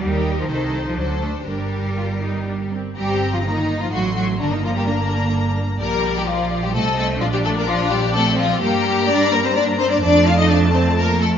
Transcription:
X:1
M:3/4
L:1/16
Q:1/4=127
K:Gm
V:1 name="Violin section"
B4 c4 c4 | B8- B2 z2 | b8 c'4 | b12 |
d8 e4 | d12 | b12 | a12 |]
V:2 name="Violin section"
G4 A4 A4 | G8- G2 z2 | G3 F E3 F ^F2 F2 | D E F G D6 z2 |
B3 G F3 G A2 A2 | F G A B F2 G2 A2 F2 | G4 d2 B c d2 c d | d2 f e d2 c2 B2 A2 |]
V:3 name="Viola section"
E4 E4 D4 | D4 F2 E2 D2 C2 | C4 B,4 A,4 | B,12 |
G,4 F,4 C4 | D8 C4 | B,4 G,4 B,4 | A,12 |]
V:4 name="Cello section" clef=bass
G,3 F, E,3 F, ^F,2 A,2 | G,8- G,2 z2 | G,3 F, E,3 F, ^F,2 F,2 | D, E, F, G, D,6 z2 |
B,3 G, F,3 G, A,2 A,2 | F, G, A, B, F,2 G,2 A,2 F,2 | G,4 D2 B, C D2 C D | D2 F E D2 C2 B,2 A,2 |]
V:5 name="Double bass section" clef=bass
E,,4 C,,4 D,,4 | G,,,8- G,,,2 z2 | G,,,8 A,,,4 | G,,,12 |
B,,,8 C,,4 | B,,,12 | G,,12 | F,,12 |]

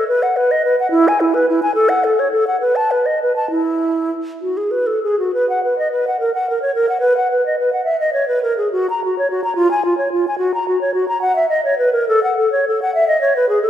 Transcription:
X:1
M:6/8
L:1/16
Q:3/8=71
K:E
V:1 name="Flute"
B f B d B f E g E B E g | A f A c A f B a B d B a | E6 F G B A G F | [K:B] B f B d B f A f A c A f |
B f B d B f e d c B A G | F a F c F a ^E g E c E g | F a F c F a f e d c B A | [K:F#dor] A f A c A f e d c B G A |]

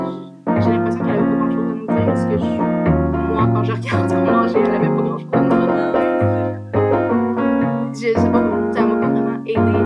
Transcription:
X:1
M:4/4
L:1/16
Q:1/4=170
K:Db
V:1 name="Grand piano"
z4 z [F,B,E] z [F,B,F]3 z [F,B,D] z [F,B,D]3- | [F,B,D]3 z2 [F,B,E] z [F,B,C]3 z [F,B,E] z [F,B,E]3 | [G,DF]2 z [G,DF]6 z3 [G,DF] z [G,DF] z | [G,B,CF]2 z [G,B,CA]6 z3 [G,B,CF] z [G,B,CF] z |
[CEF]2 z [CEF]6 z3 [CEA] z [CEF] z | [B,_CG]2 z [B,CD]4- [B,CD] z4 [B,CEF] z [B,CEF] z | [A,B,F]2 z [A,B,F]6 z3 [A,B,F] z [A,B,F] z |]
V:2 name="Cello" clef=bass
D,6 A,,6 D,4- | D,6 A,,4 F,,2 z4 | E,,6 B,,6 A,,4- | A,,6 E,6 D,4- |
D,6 A,,6 A,,4- | A,,6 D,6 G,,4- | G,,6 D,6 =G,,4 |]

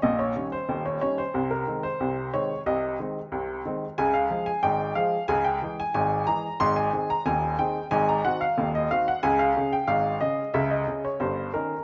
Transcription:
X:1
M:2/4
L:1/16
Q:1/4=91
K:Ab
V:1 name="Upright piano"
e d2 c2 d d c- | c B2 c3 d2 | e2 z6 | a f2 a g2 f2 |
a g2 a a2 b2 | c' a2 b a2 g2 | a b _g f2 e f g | a f2 g f2 e2 |
_f e2 d c2 B2 |]
V:2 name="Upright piano" clef=bass
[B,,,B,,]2 [E,G,D]2 [E,,,E,,]2 [E,G,D]2 | [C,,C,]2 [E,A,C]2 [C,,C,]2 [E,A,C]2 | [C,,C,]2 [E,A,C]2 [C,,C,]2 [E,A,C]2 | [D,,D,]2 [F,A,A]2 [A,,,A,,]2 [F,A,A]2 |
[D,,D,]2 [_F,A,A]2 [A,,,A,,]2 [F,A,A]2 | [A,,,A,,]2 [E,CA]2 [E,,,E,,]2 [E,CA]2 | [A,,,A,,]2 [E,C_G]2 [E,,,E,,]2 [E,CG]2 | [D,,D,]2 [D,DA]2 [A,,,A,,]2 [D,DA]2 |
[D,,D,]2 [D,DA]2 [G,,,G,,]2 [E,DE]2 |]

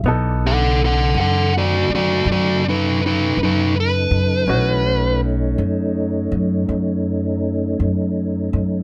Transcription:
X:1
M:12/8
L:1/8
Q:3/8=54
K:Bmix
V:1 name="Lead electric guitar"
z [Af] [Af] [Af] [F=d] [Fd] [Fd] [^DB] [DB] [DB] B2- | B2 z8 z2 |]
V:2 name="Upright piano"
[B,DA]12 | [CDF]12 |]
V:3 name="Tonewheel organ"
[E,A=d] [C,^DA]8- [C,DA]3 | [E,A,C] [A,CD]8- [A,CD]3 |]
V:4 name="Upright bass" clef=bass
B,,,3 F,,2 F,, F,,3 F,,2 F,, | B,,,3 F,,2 F,, F,,3 F,,2 F,, |]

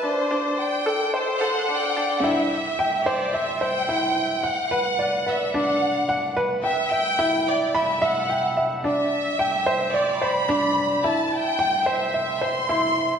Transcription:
X:1
M:4/4
L:1/8
Q:1/4=109
K:Em
V:1 name="Violin section"
c2 g2 c f g2 | e3 d e g3 | f3 e f3 z | e g2 d e f2 z |
e4 d b3 | a g2 e2 c'3 |]
V:2 name="Grand piano"
D D z A c A D D | E z g c e c E z | f B d B D z f B | g e E z b e g e |
D z g c d c D z | E z g c e c E z |]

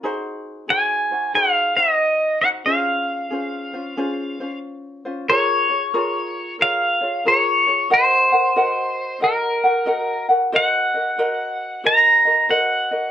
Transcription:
X:1
M:4/4
L:1/8
Q:"Swing" 1/4=92
K:Db
V:1 name="Pedal steel guitar"
z2 a2 f e2 g | f6 z2 | [K:Bbm] d4 f2 d2 | c4 B3 z |
g4 b2 g2 |]
V:2 name="Ukulele"
[EGAc]2 [EGAc] [EGc] [EGAc] [EGc]2 [EGc] | [DFAc]2 [DFAc] [DFc] [DFAc] [DFc]2 [DFc] | [K:Bbm] [FABd] [FAd] [FABd]2 [FABd] [FAd] [FABd] [FAd] | [GBeg] [GBg] [GBeg]2 [GBeg] [GBg] [GBeg] [GBg] |
[GBce] [GBe] [GBce]2 [GBce] [GBe] [GBce] [GBe] |]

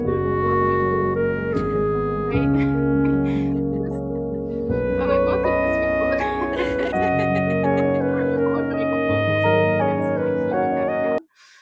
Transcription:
X:1
M:3/4
L:1/16
Q:1/4=81
K:B
V:1 name="Clarinet"
F6 A2 G4 | C8 z4 | B4 d4 c2 B2 | d4 c2 B2 A2 d2- |
d4 c2 B2 c2 d2 |]
V:2 name="Grand piano"
z12 | z12 | z2 [cc']2 [Bb]4 [Gg]4 | [Ff]4 [Gg]6 z2 |
z2 [Aa]2 [Gg]4 [Ff]4 |]
V:3 name="Grand piano"
F,,, G, A, G, F, G, A, G, G,,, G, B, G, | C,, G, A, G, F, G, A, G, C A, G, A, | B,,, F,, =A, B, C E C B, C E C B, | F,, C, F, A, C D C A, C D C A, |
G,, D, F, A, C D C A, C D C A, |]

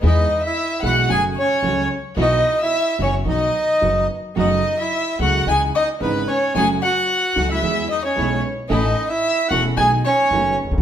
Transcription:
X:1
M:4/4
L:1/16
Q:1/4=111
K:E
V:1 name="Violin"
d3 e3 f2 g2 c4 z2 | d3 e3 c2 d6 z2 | d3 e3 f2 g2 d2 B2 c2 | g2 f4- f e3 d c3 z2 |
d3 e3 f2 g2 c4 z2 |]
V:2 name="Bandoneon"
[Dd]3 [Ee]3 [Ff]2 [Gg]2 [Cc]4 z2 | [Dd]3 [Ee]3 [Cc]2 [Dd]6 z2 | [Dd]3 [Ee]3 [Ff]2 [Gg]2 [Dd]2 [B,B]2 [Cc]2 | [Gg]2 [Ff]4- [Ff] [Ee]3 [Dd] [Cc]3 z2 |
[Dd]3 [Ee]3 [Ff]2 [Gg]2 [Cc]4 z2 |]
V:3 name="String section"
[G,B,E]2 z4 [G,B,E]2 [A,CF]2 z2 [A,CF]2 z2 | [B,EF]2 z4 [B,EF]2 [B,DF]2 z2 [B,DF]2 z2 | [A,CF]2 z4 [A,CF]2 [CDE]2 z2 [CDE]2 z2 | [A,CF]2 z4 [A,CF]2 [G,B,E]2 z2 [G,B,E]2 z2 |
[A,CE]2 z4 [A,CE]2 [A,B,D]2 z2 [A,B,D]2 z2 |]
V:4 name="Grand piano" clef=bass
[E,,E,G,B,G]2 z4 [B,,,B,,E,G,B,G]2 [F,,C,F,A,F]2 z2 [C,,C,F,A,F]2 z2 | [B,,,B,,E,F,B,F]2 z4 [F,,,F,,E,F,B,F]2 [B,,,B,,D,F,B,F]2 z2 [F,,,F,,D,F,B,F]2 z2 | [F,,C,F,A,F]2 z4 [C,,C,F,A,F]2 [C,,C,E,G,D]2 z2 [G,,,G,,C,E,G,D]2 z2 | [F,,C,F,A,F]2 z4 [C,,C,F,A,F]2 [E,,E,G,B,G]2 z2 [B,,,B,,E,G,B,G]2 z2 |
[A,,,A,,E,A,CA]2 z4 [E,,,E,,E,A,CA]2 [B,,,B,,D,A,B,F]2 z2 [F,,,F,,D,A,B,F]2 z/2 C,,/2 =D,,/2 z/2 |]
V:5 name="Upright bass" clef=bass
E,,3/2 z4 z/2 B,,,3/2 z/2 F,,,3/2 z2 z/2 C,,3/2 z2 z/2 | B,,,3/2 z4 z/2 F,,,3/2 z/2 B,,,3/2 z2 z/2 F,,,3/2 z2 z/2 | F,,,3/2 z4 z/2 C,,3/2 z/2 C,,3/2 z2 z/2 G,,,3/2 z2 z/2 | F,,,3/2 z4 z/2 C,,3/2 z/2 E,,3/2 z2 z/2 B,,,3/2 z2 z/2 |
A,,,3/2 z4 z/2 E,,,3/2 z/2 B,,,3/2 z2 z/2 F,,,3/2 z C,,/2 =D,,/2 ^D,,/2 |]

